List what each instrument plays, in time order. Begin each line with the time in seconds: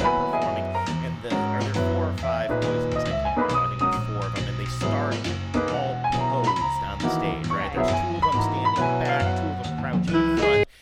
0.00 upright bass D#2, grand piano F#3 B3 E4 B4
0.04 grand piano F#5 G#5 B5
0.32 grand piano G#4 D#5 E5 G#5
0.41 upright bass F#2, ride
0.74 grand piano A#4 A#5
0.86 upright bass E2, hi-hat pedal, ride
1.17 muted upright bass stroke
1.30 upright bass G#2, grand piano G#3 C#4 F#4 A#4, ride
1.60 snare
1.74 upright bass F#2, grand piano F#3 B3 E4 B4, hi-hat pedal, ride
2.18 upright bass E2, ride
2.23 grand piano E5
2.47 grand piano A#2 D#4 G#4 B4, muted upright bass stroke, kick
2.62 upright bass D#2, hi-hat pedal, ride
2.67 grand piano B4
2.91 kick, ride
2.96 grand piano D#5
3.05 upright bass C#2, ride
3.11 grand piano E5
3.25 grand piano G#5
3.35 grand piano A#3 D#4 G#4 B4, muted upright bass stroke
3.41 grand piano B5
3.48 upright bass B1, hi-hat pedal, ride
3.54 grand piano D#6
3.79 grand piano G#3 C#4 F#4 A#4 D#6, kick, ride
3.92 upright bass A#1, ride
4.22 ride
4.36 upright bass B1, hi-hat pedal, ride
4.66 ride
4.81 upright bass G#1, grand piano F#3 B3 E4 G#4, ride
5.11 snare
5.24 upright bass F#1, snare, hi-hat pedal, ride
5.54 grand piano A#3 D#4 G#4 B4, kick, ride
5.68 upright bass E1, ride
5.74 grand piano F#5
6.04 grand piano G#5
6.12 upright bass B1, grand piano F#3 B3 E4 G#4, hi-hat pedal, ride
6.20 grand piano A#5
6.43 grand piano B5, snare
6.56 upright bass C#2, ride
6.61 grand piano A#5
7.00 upright bass D#2, grand piano E3 A#3, hi-hat pedal, ride
7.04 grand piano D#4 F#4
7.30 kick
7.44 upright bass E2, ride
7.50 grand piano C#6
7.60 upright bass C#2
7.74 upright bass B1, grand piano F#3 B3 E4 G#4 E5
7.88 upright bass F#2, hi-hat pedal, ride
7.93 grand piano G#5
8.18 kick
8.22 grand piano B5
8.32 upright bass G#2, grand piano E3 A#3 D#4 F#4, ride
8.38 grand piano A#5
8.65 grand piano B5
8.76 upright bass B2, grand piano F#3 B3 E4 B4, hi-hat pedal, ride
8.82 grand piano G#5
9.05 grand piano F5, ride
9.20 upright bass F#2, ride
9.26 grand piano F#5
9.63 upright bass D#2, hi-hat pedal
9.78 floor tom
9.93 mid tom
10.07 upright bass C#2, trombone E3, kick, crash
10.14 alto saxophone E4
10.37 trombone G#3, snare, ride
10.42 alto saxophone G#4
10.52 upright bass G#1, hi-hat pedal